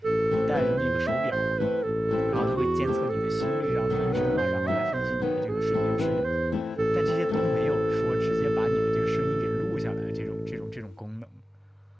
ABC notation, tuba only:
X:1
M:7/8
L:1/8
Q:1/4=115
K:none
V:1 name="Tuba" clef=bass
A,,,3 E,,2 A,,,2 | A,,,3 E,,2 A,,,2 | B,,,3 ^F,,2 B,,,2 | A,,,3 E,,2 A,,,2 |
A,,,6- A,,,- | A,,,6- A,,, |]